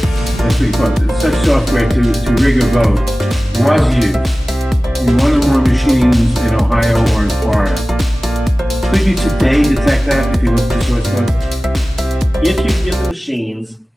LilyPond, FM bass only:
\new Staff \with { instrumentName = "FM bass" } { \clef bass \time 4/4 \key c \mixolydian \tempo 4 = 128 bes,,8. bes,,8. bes,,8. bes,,8 bes,,8. g,,8 | g,,8. g,,8. g,,8. g,,8 g,8. g,8 | c,8. c,8. c,8. c,8 c,8. c,8 | c,8. c,8. c,8. c,8 c,8. c,8 |
bes,,8. bes,,8. bes,,8. bes,,8 bes,,8. g,,8 | r8. g,,8. g,,8. g,,8 g,,8. g,8 | c,8. c,8. c,8. c,8 c,8. c,8 | }